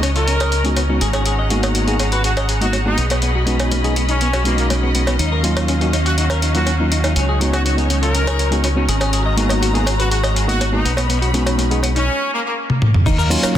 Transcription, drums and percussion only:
0.03 closed hi-hat medium
0.03 cowbell medium
0.16 closed hi-hat soft
0.28 closed hi-hat medium
0.40 closed hi-hat soft
0.40 cowbell medium
0.52 closed hi-hat medium
0.65 closed hi-hat soft
0.76 closed hi-hat medium
0.76 cowbell medium
1.01 closed hi-hat medium
1.13 closed hi-hat soft
1.13 cowbell medium
1.26 closed hi-hat medium
1.50 closed hi-hat medium
1.63 closed hi-hat soft
1.63 cowbell medium
1.75 closed hi-hat medium
1.88 closed hi-hat soft
1.99 closed hi-hat medium
1.99 cowbell medium
2.12 closed hi-hat soft
2.24 closed hi-hat medium
2.37 closed hi-hat soft
2.37 cowbell medium
2.49 closed hi-hat medium
2.62 closed hi-hat soft
2.73 closed hi-hat medium
2.73 cowbell medium
2.98 closed hi-hat medium
3.10 closed hi-hat soft
3.10 cowbell medium
3.22 closed hi-hat medium
3.47 closed hi-hat medium
3.60 closed hi-hat soft
3.60 cowbell medium
3.72 closed hi-hat medium
3.84 closed hi-hat soft
3.96 closed hi-hat medium
4.09 closed hi-hat soft
4.21 closed hi-hat medium
4.33 closed hi-hat soft
4.33 cowbell medium
4.45 closed hi-hat medium
4.58 closed hi-hat soft
4.70 closed hi-hat medium
4.70 cowbell medium
4.95 closed hi-hat medium
5.07 closed hi-hat soft
5.07 cowbell medium
5.19 closed hi-hat medium
5.44 closed hi-hat medium
5.57 closed hi-hat soft
5.57 cowbell medium
5.68 closed hi-hat medium
5.81 closed hi-hat soft
5.93 closed hi-hat medium
5.93 cowbell medium
6.06 closed hi-hat soft
6.18 closed hi-hat medium
6.30 closed hi-hat soft
6.30 cowbell medium
6.42 closed hi-hat medium
6.55 closed hi-hat soft
6.66 closed hi-hat medium
6.66 cowbell medium
6.92 closed hi-hat medium
7.04 closed hi-hat soft
7.04 cowbell medium
7.16 closed hi-hat medium
7.41 closed hi-hat medium
7.53 closed hi-hat soft
7.53 cowbell medium
7.66 closed hi-hat medium
7.78 closed hi-hat soft
7.90 closed hi-hat medium
8.03 closed hi-hat soft
8.15 closed hi-hat medium
8.27 closed hi-hat soft
8.27 cowbell medium
8.39 closed hi-hat medium
8.52 closed hi-hat soft
8.64 closed hi-hat medium
8.64 cowbell medium
8.89 closed hi-hat medium
9.01 closed hi-hat soft
9.01 cowbell medium
9.13 closed hi-hat medium
9.38 closed hi-hat medium
9.49 closed hi-hat soft
9.49 cowbell medium
9.63 closed hi-hat medium
9.75 closed hi-hat soft
9.87 closed hi-hat medium
9.87 cowbell medium
10.00 closed hi-hat soft
10.11 closed hi-hat medium
10.24 closed hi-hat soft
10.24 cowbell medium
10.36 closed hi-hat medium
10.49 closed hi-hat medium
10.61 closed hi-hat medium
10.61 cowbell medium
10.86 closed hi-hat medium
10.97 closed hi-hat soft
10.97 cowbell medium
11.10 closed hi-hat medium
11.22 closed hi-hat soft
11.34 closed hi-hat medium
11.46 closed hi-hat soft
11.46 cowbell medium
11.59 closed hi-hat medium
11.71 closed hi-hat soft
11.83 closed hi-hat medium
11.83 cowbell soft
11.96 closed hi-hat soft
12.70 high tom soft
12.82 mid tom medium
12.94 mid tom medium
13.06 kick loud
13.06 closed hi-hat medium
13.06 crash loud
13.06 shaker soft
13.19 shaker soft
13.31 open hi-hat loud
13.31 shaker medium
13.43 closed hi-hat medium
13.43 cowbell medium
13.43 shaker soft

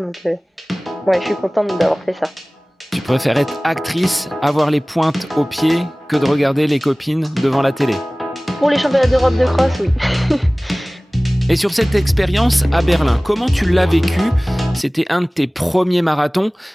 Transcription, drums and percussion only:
0.14 closed hi-hat medium
0.58 closed hi-hat medium
0.70 snare loud
0.70 closed hi-hat medium
0.86 closed hi-hat soft
1.13 closed hi-hat medium
1.25 closed hi-hat medium
1.69 closed hi-hat medium
1.81 snare loud
1.81 closed hi-hat medium
2.25 closed hi-hat medium
2.37 closed hi-hat medium
2.80 closed hi-hat medium
2.92 snare loud
2.92 closed hi-hat medium
3.08 closed hi-hat soft
3.36 closed hi-hat medium
3.48 closed hi-hat medium
3.97 closed hi-hat medium
4.03 snare loud
4.03 closed hi-hat medium
4.47 closed hi-hat medium
4.59 closed hi-hat medium
5.03 closed hi-hat medium
5.14 snare loud
5.14 closed hi-hat medium
5.30 closed hi-hat soft
5.58 closed hi-hat medium
5.70 closed hi-hat medium
6.14 closed hi-hat medium
6.25 snare loud
6.25 closed hi-hat medium
6.69 closed hi-hat medium
6.81 closed hi-hat medium
7.25 closed hi-hat medium
7.37 snare loud
7.37 closed hi-hat medium
7.52 closed hi-hat soft
7.80 closed hi-hat medium
7.92 closed hi-hat medium
8.36 closed hi-hat medium
8.48 snare loud
8.48 closed hi-hat medium
8.64 snare soft
8.76 snare medium
8.83 closed hi-hat soft
8.91 snare medium
9.03 kick loud
9.03 closed hi-hat medium
9.03 crash medium
9.19 closed hi-hat medium
9.47 closed hi-hat soft
9.59 snare loud
9.59 closed hi-hat medium
9.75 snare medium
9.75 closed hi-hat medium
9.87 kick loud
10.14 closed hi-hat medium
10.30 closed hi-hat soft
10.42 kick loud
10.58 closed hi-hat soft
10.70 snare loud
10.70 closed hi-hat medium
10.86 closed hi-hat soft
11.13 closed hi-hat soft
11.25 closed hi-hat medium
11.41 closed hi-hat medium
11.69 closed hi-hat soft
11.81 snare loud
11.81 closed hi-hat medium
11.97 snare medium
11.97 closed hi-hat medium
12.09 kick loud
12.37 closed hi-hat medium
12.52 snare soft
12.52 closed hi-hat medium
12.80 closed hi-hat soft
12.92 snare loud
12.92 closed hi-hat medium
13.08 kick medium
13.08 closed hi-hat medium
13.36 snare soft
13.36 closed hi-hat soft
13.48 kick loud
13.48 closed hi-hat medium
13.64 closed hi-hat soft
13.91 closed hi-hat soft
14.03 snare loud
14.03 closed hi-hat medium
14.19 snare soft
14.19 closed hi-hat medium
14.31 kick loud
14.59 closed hi-hat medium
14.75 closed hi-hat medium

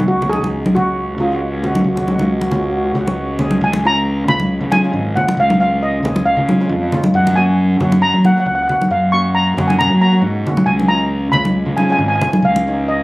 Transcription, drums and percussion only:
0.22 low conga medium
0.33 high conga medium
0.44 high conga medium
0.66 high conga medium
0.76 low conga medium
1.64 low conga medium
1.75 high conga medium
1.97 low conga medium
2.08 high conga medium
2.19 high conga medium
2.41 high conga medium
2.51 low conga medium
3.07 high conga medium
3.39 low conga medium
3.51 high conga medium
3.73 high conga medium
4.28 low conga medium
4.40 high conga medium
4.72 high conga medium
5.17 low conga medium
5.28 high conga medium
5.50 high conga medium
6.05 low conga medium
6.16 high conga medium
6.49 high conga medium
6.92 low conga medium
7.04 high conga medium
7.27 high conga medium
7.80 low conga medium
7.92 high conga medium
8.25 high conga medium
8.69 low conga medium
8.81 high conga medium
9.58 low conga medium
9.70 high conga medium
9.81 low conga medium
10.47 low conga medium
10.57 high conga medium
10.79 high conga medium
11.33 low conga medium
11.45 high conga medium
11.78 high conga medium
12.21 low conga medium
12.33 high conga medium
12.56 high conga medium

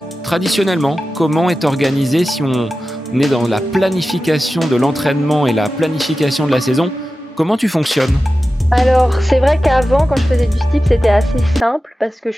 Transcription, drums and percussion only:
0.11 closed hi-hat medium
0.28 closed hi-hat medium
0.46 snare loud
0.46 closed hi-hat medium
0.63 closed hi-hat soft
0.68 closed hi-hat medium
0.80 closed hi-hat medium
0.98 low woodblock medium
1.15 closed hi-hat medium
1.33 closed hi-hat medium
1.33 low woodblock soft
1.35 low woodblock soft
1.38 low woodblock soft
1.50 closed hi-hat medium
1.67 closed hi-hat medium
1.70 closed hi-hat medium
1.73 closed hi-hat soft
1.76 closed hi-hat soft
1.78 closed hi-hat soft
1.81 snare loud
1.81 closed hi-hat soft
1.84 closed hi-hat medium
2.02 closed hi-hat soft
2.06 closed hi-hat medium
2.19 closed hi-hat medium
2.28 low woodblock medium
2.54 closed hi-hat medium
2.71 closed hi-hat medium
2.71 low woodblock soft
2.88 closed hi-hat medium
3.06 closed hi-hat medium
3.23 snare loud
3.23 closed hi-hat medium
3.40 closed hi-hat soft
3.45 closed hi-hat medium
3.57 closed hi-hat medium
3.75 low woodblock medium
3.92 closed hi-hat medium
4.09 closed hi-hat medium
4.09 low woodblock soft
4.27 closed hi-hat medium
4.44 closed hi-hat medium
4.61 snare loud
4.61 closed hi-hat medium
4.79 closed hi-hat soft
4.83 closed hi-hat medium
4.96 closed hi-hat medium
5.06 low woodblock medium
5.31 closed hi-hat medium
5.48 closed hi-hat medium
5.48 low woodblock medium
5.66 closed hi-hat medium
5.83 closed hi-hat medium
6.00 snare loud
6.00 closed hi-hat medium
6.18 closed hi-hat soft
6.22 closed hi-hat medium
6.35 closed hi-hat medium
6.52 low woodblock medium
7.83 snare medium
7.91 snare medium
8.00 snare medium
8.08 kick loud
8.08 closed hi-hat medium
8.26 closed hi-hat medium
8.26 low woodblock medium
8.43 closed hi-hat medium
8.60 closed hi-hat medium
8.78 snare loud
8.78 closed hi-hat medium
8.95 closed hi-hat soft
8.99 closed hi-hat medium
9.12 closed hi-hat medium
9.30 low woodblock medium
9.47 closed hi-hat medium
9.65 closed hi-hat medium
9.65 low woodblock medium
9.82 closed hi-hat medium
9.99 kick loud
9.99 closed hi-hat medium
10.17 snare loud
10.17 closed hi-hat medium
10.34 closed hi-hat medium
10.39 closed hi-hat medium
10.43 kick medium
10.52 closed hi-hat medium
10.61 low woodblock medium
10.86 kick loud
10.86 closed hi-hat medium
11.04 closed hi-hat medium
11.04 low woodblock medium
11.21 closed hi-hat medium
11.38 closed hi-hat medium
11.56 snare loud
11.56 closed hi-hat medium

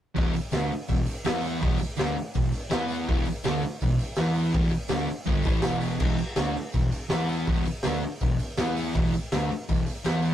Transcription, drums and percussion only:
0.16 kick loud
0.16 open hi-hat medium
0.16 tambourine soft
0.33 open hi-hat medium
0.33 tambourine medium
0.51 snare loud
0.51 open hi-hat medium
0.51 tambourine medium
0.71 open hi-hat medium
0.88 kick medium
0.88 open hi-hat medium
0.88 tambourine medium
1.06 open hi-hat medium
1.06 tambourine medium
1.24 snare loud
1.24 open hi-hat medium
1.24 tambourine medium
1.41 open hi-hat medium
1.41 tambourine medium
1.60 kick loud
1.60 open hi-hat medium
1.60 tambourine soft
1.78 tambourine medium
1.82 open hi-hat medium
1.96 snare loud
1.96 open hi-hat medium
1.96 tambourine medium
2.18 open hi-hat medium
2.34 kick medium
2.34 open hi-hat medium
2.34 tambourine medium
2.52 open hi-hat medium
2.52 tambourine medium
2.71 snare loud
2.71 open hi-hat medium
2.71 tambourine medium
2.88 open hi-hat medium
2.88 tambourine medium
3.07 kick loud
3.07 open hi-hat medium
3.07 tambourine soft
3.25 open hi-hat medium
3.25 tambourine medium
3.44 snare loud
3.44 open hi-hat medium
3.44 tambourine medium
3.65 open hi-hat medium
3.81 kick medium
3.81 open hi-hat medium
3.81 tambourine medium
3.99 open hi-hat medium
3.99 tambourine medium
4.16 snare loud
4.16 open hi-hat medium
4.16 tambourine medium
4.34 open hi-hat medium
4.34 tambourine medium
4.54 kick loud
4.54 open hi-hat medium
4.69 tambourine medium
4.73 open hi-hat medium
4.88 snare loud
4.88 open hi-hat medium
4.88 tambourine medium
5.07 open hi-hat medium
5.07 tambourine soft
5.24 kick loud
5.24 open hi-hat medium
5.24 tambourine medium
5.43 kick loud
5.43 open hi-hat medium
5.43 tambourine medium
5.62 snare loud
5.62 open hi-hat medium
5.62 tambourine loud
5.81 open hi-hat medium
5.81 tambourine medium
6.00 kick loud
6.00 crash loud
6.18 open hi-hat medium
6.18 tambourine medium
6.36 snare loud
6.36 open hi-hat medium
6.36 tambourine medium
6.56 open hi-hat medium
6.72 kick medium
6.72 open hi-hat medium
6.72 tambourine medium
6.92 open hi-hat medium
6.92 tambourine medium
7.10 snare loud
7.10 open hi-hat medium
7.10 tambourine loud
7.29 open hi-hat medium
7.29 tambourine medium
7.47 kick loud
7.47 open hi-hat medium
7.47 tambourine soft
7.65 open hi-hat medium
7.65 tambourine medium
7.83 snare loud
7.83 open hi-hat medium
7.83 tambourine medium
8.02 open hi-hat medium
8.21 kick medium
8.21 open hi-hat medium
8.21 tambourine medium
8.39 open hi-hat medium
8.39 tambourine medium
8.57 snare loud
8.57 open hi-hat medium
8.57 tambourine loud
8.76 open hi-hat medium
8.76 tambourine medium
8.95 kick loud
8.95 open hi-hat medium
8.95 tambourine soft
9.14 open hi-hat medium
9.14 tambourine medium
9.32 snare loud
9.32 open hi-hat medium
9.32 tambourine medium
9.51 open hi-hat medium
9.69 kick medium
9.69 open hi-hat medium
9.69 tambourine medium
9.86 open hi-hat medium
9.86 tambourine medium
10.05 snare loud
10.05 open hi-hat medium
10.05 tambourine loud
10.22 open hi-hat medium
10.22 tambourine medium

